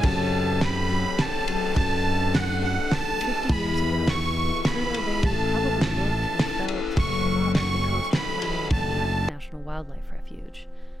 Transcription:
0.02 twelve-string acoustic guitar F#2 C#3 F#3 A3 C#4 A4, fingered electric bass F#2, accordion A5, kick, ride
0.60 twelve-string acoustic guitar F#3 A3 C#4 A4, accordion B5, snare, ride
0.88 twelve-string acoustic guitar F#3 A3 C#4 A4
1.17 twelve-string acoustic guitar F#3 A3 C#4 A4, accordion A5, snare, ride
1.48 twelve-string acoustic guitar F#3 A3 C#4 A4, ride
1.74 fingered electric bass F#2, twelve-string acoustic guitar F#3 A3 D4 A4, accordion A5, kick, ride
2.33 twelve-string acoustic guitar F#3 A3 D4 A4, accordion F#5, snare, ride
2.62 twelve-string acoustic guitar A3 D4 A4, accordion F#5
2.91 twelve-string acoustic guitar F#3 A3 D4 A4, accordion A5, snare, ride
3.20 twelve-string acoustic guitar A3 D4 A4, ride
3.49 fingered electric bass E2, twelve-string acoustic guitar E3 B3 E4 G#4, accordion B5, kick, ride
4.06 twelve-string acoustic guitar E3 B3 E4 G#4, accordion C#6, snare, ride
4.64 twelve-string acoustic guitar E3 B3 E4 G#4, accordion B5, snare, ride
4.93 twelve-string acoustic guitar B3 E4 G#4, ride
5.23 fingered electric bass A1, twelve-string acoustic guitar A2 E3 A3 C#4 E4 A4, accordion A5, kick, ride
5.80 twelve-string acoustic guitar A3 C#4 E4 A4, accordion A5, snare, ride
6.38 twelve-string acoustic guitar A3 C#4 E4 A4, snare, ride
6.68 ride
6.96 fingered electric bass F#1, twelve-string acoustic guitar F#2 C#3 F#3 A3 C#4 A4, accordion C#6, kick, ride
7.54 twelve-string acoustic guitar F#3 A3 C#4 A4, accordion C#6, snare, ride
8.12 twelve-string acoustic guitar F#3 A3 C#4 A4, accordion B5, snare, ride
8.42 twelve-string acoustic guitar F#3 A3 C#4 A4, ride
8.71 fingered electric bass F#1, twelve-string acoustic guitar F#3 A3 D4 A4, accordion A5, kick, ride

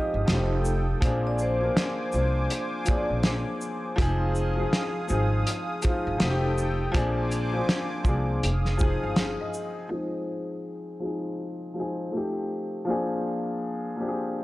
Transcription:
Already playing: upright piano F3 G#3 C4 D#4 F4 G4 G#4, analog synth pad G#3 F5 D#6, vibraphone D#5
0.14 upright bass G1
0.26 upright bass F1, upright piano F3 A3 C4, analog synth pad A4 G5, snare, closed hi-hat
0.30 upright piano D#4 G4
0.65 shaker
1.00 upright bass A#1, upright piano F3 A#3 C4, analog synth pad C5 G#5 D6, kick, closed hi-hat
1.05 upright piano D4 G#4
1.27 vibraphone D5
1.39 vibraphone C5, shaker
1.59 upright piano F3 A#3 C4
1.63 upright piano D4 A#4
1.77 snare, closed hi-hat
2.12 upright bass C2, upright piano F3 A#3 C4, vibraphone C5, shaker
2.17 upright piano D4 F4
2.50 closed hi-hat
2.85 upright piano F3 A#3 C4, kick, closed hi-hat, shaker
2.89 upright piano C#4 G#4, vibraphone D5
2.96 upright piano D4
3.10 upright bass A#1
3.23 snare, closed hi-hat
3.61 shaker
3.96 upright bass F1, upright piano F3 G#3 C4 D#4, analog synth pad G#4 F5 D#6, kick, closed hi-hat
4.01 upright piano G#4
4.35 shaker
4.55 upright piano F3 G#3 C4 D#4
4.61 upright piano G#4
4.73 snare, closed hi-hat
5.07 upright bass G#1, upright piano F3 G#3 C4, shaker
5.11 upright piano D#4 G#4
5.47 closed hi-hat
5.82 upright piano F3 G#3 C4, kick, closed hi-hat, shaker
5.86 upright piano D#4 F4
6.07 upright bass G1
6.18 upright bass F1, upright piano F3 A3 C4 D#4, analog synth pad A4 G5, snare, closed hi-hat
6.24 upright piano F#4
6.30 upright piano G4
6.58 shaker
6.92 upright bass A#1, upright piano F3 A#3 C4 D4, analog synth pad C5 G#5 D6, kick, closed hi-hat
6.97 upright piano G#4
7.31 closed hi-hat, shaker
7.52 upright piano F3 A#3 C4
7.56 upright piano D4 G#4
7.69 snare, closed hi-hat
8.03 upright bass C2, upright piano F3 A#3 C4, kick, shaker
8.07 upright piano D4 G#4
8.42 upright bass F1, analog synth pad G#4 F5 D#6, closed hi-hat
8.65 snare
8.77 upright piano F3 G#3 C4 G#5, kick, shaker
8.82 upright piano D#4 G#4
9.03 upright bass G1, upright piano F5
9.16 upright piano F5, snare, closed hi-hat
9.41 upright piano D#5
9.54 shaker
9.89 upright piano F3 G#3 C4
9.93 upright piano D#4 G#4
11.00 upright piano F3 G#3 C4 D#4
11.05 upright piano G#4
11.74 upright piano F3 G#3 C4
11.78 upright piano D#4 G#4
12.11 upright piano F3 A3 C4
12.16 upright piano D#4 G4
12.85 upright piano F3 A#3 C4
12.89 upright piano D4 G#4
13.96 upright piano F3 A#3 C4
14.00 upright piano D4 G4
14.08 upright piano G#4

